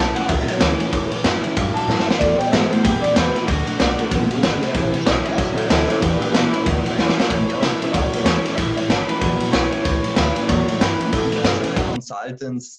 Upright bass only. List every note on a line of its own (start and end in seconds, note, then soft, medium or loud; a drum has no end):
0.00 0.16 B1 loud
0.29 0.47 C#2 loud
0.48 muted upright bass stroke medium
0.61 0.79 D2 loud
0.93 1.11 E2 medium
1.24 1.42 F#2 loud
1.43 muted upright bass stroke medium
1.57 1.75 G2 medium
1.75 muted upright bass stroke medium
1.87 2.06 A2 loud
2.07 muted upright bass stroke medium
2.21 2.39 E2 medium
2.39 muted upright bass stroke medium
2.52 2.71 G#2 loud
2.85 3.03 F#2 loud
3.04 muted upright bass stroke medium
3.16 3.34 E2 medium
3.48 3.66 D2 medium
3.79 3.98 B1 loud
4.11 4.30 A1 medium
4.44 4.62 G1 medium
4.63 muted upright bass stroke medium
4.75 4.93 A1 medium
4.94 muted upright bass stroke medium
5.07 5.25 B1 loud
5.38 5.56 C#2 medium
5.70 5.89 D2 medium
5.90 muted upright bass stroke medium
6.02 6.21 E2 medium
6.34 6.52 C#2 loud
6.67 6.84 D2 medium
6.97 7.16 E2 loud
7.17 muted upright bass stroke soft
7.30 7.48 A1 medium
7.62 7.80 B1 medium
7.81 muted upright bass stroke soft
7.94 8.12 C#2 medium
8.25 8.43 E2 loud
8.58 8.75 A1 medium
8.88 9.07 G1 medium
9.08 muted upright bass stroke medium
9.22 9.39 A1 medium
9.40 muted upright bass stroke medium
9.53 9.72 B1 medium
9.85 10.04 C#2 medium
10.17 10.36 D2 medium
10.36 muted upright bass stroke medium
10.49 10.68 E2 medium
10.81 10.99 G2 loud
11.12 11.31 A2 medium
11.31 muted upright bass stroke medium
11.44 11.63 G2 loud
11.63 muted upright bass stroke medium
11.77 11.95 F#2 loud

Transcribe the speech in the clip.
empathische Berufe. Ne? Also ähm, das sind der, der Yoga-Lehrer ist der Klassiker, ähm, aber wahrscheinlich auch der Ernährungsberater oder die Ernährungsberaterin, ähm, diverse Consultants,